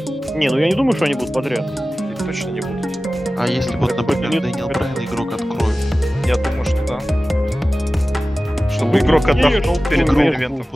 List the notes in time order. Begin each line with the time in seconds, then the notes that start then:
Already playing: C#3 D#3 G#3 D#4 G#4
0.06 C#4 C#5, closed hi-hat
0.28 G#3 D#5, closed hi-hat
0.49 D#3 C5, closed hi-hat
0.70 D#3 C#5, closed hi-hat
0.92 D#3 D#5, closed hi-hat
0.99 closed hi-hat
1.06 closed hi-hat
1.13 C#4, closed hi-hat
1.20 closed hi-hat
1.27 closed hi-hat
1.34 D#3, closed hi-hat
1.56 D#3 D#5, closed hi-hat
1.77 C#4, closed hi-hat
1.98 G#3 C#5, closed hi-hat
2.19 F#3 F#4 A#4 F5, closed hi-hat
2.41 F#3, closed hi-hat
2.62 F#3 G#4, closed hi-hat
2.83 C#4 A#4, closed hi-hat
2.94 closed hi-hat
3.04 F#3 C5, closed hi-hat
3.26 F#3 A#4, closed hi-hat
3.47 C#4 C5, closed hi-hat
3.68 A#3 C#5, closed hi-hat
3.90 F#3 A#4, closed hi-hat
4.11 F#3 C5, closed hi-hat
4.32 F#3 C#5, closed hi-hat
4.53 C#4, closed hi-hat
4.74 F#3 C5, snare, clap, closed hi-hat
4.96 F#3 A#4, closed hi-hat
5.17 C#4, closed hi-hat
5.38 A#3, closed hi-hat
5.60 C#2 C#3 G#3 D#4 G#4, kick, closed hi-hat, crash
5.82 closed hi-hat
5.92 C#2, kick
6.02 A#4, closed hi-hat
6.13 C#3
6.24 C#2 C5, kick, closed hi-hat, open hi-hat
6.34 closed hi-hat
6.44 C#5, snare, clap, closed hi-hat
6.66 C#2 C5, kick, closed hi-hat
6.87 C#5, closed hi-hat
7.09 C#2 D#5, kick, closed hi-hat
7.30 C#2 C5, kick, closed hi-hat
7.51 C#3 C#5, closed hi-hat
7.62 C#2, kick
7.73 D#5, closed hi-hat
7.80 closed hi-hat
7.87 closed hi-hat
7.94 C#2, kick, closed hi-hat
8.01 closed hi-hat
8.08 closed hi-hat
8.15 snare, clap, closed hi-hat
8.36 G#2 D#5, closed hi-hat
8.47 C#2
8.58 G#2, kick, closed hi-hat
8.79 C#5, closed hi-hat
9.00 F#1 F#3 F#4 A#4 F5, kick, closed hi-hat
9.22 closed hi-hat
9.32 F#1, kick
9.43 G#4, closed hi-hat
9.53 F1
9.64 F#1 A#4, kick, closed hi-hat, open hi-hat
9.75 closed hi-hat
9.85 C5, snare, clap, closed hi-hat
10.07 F#1 A#4, kick, closed hi-hat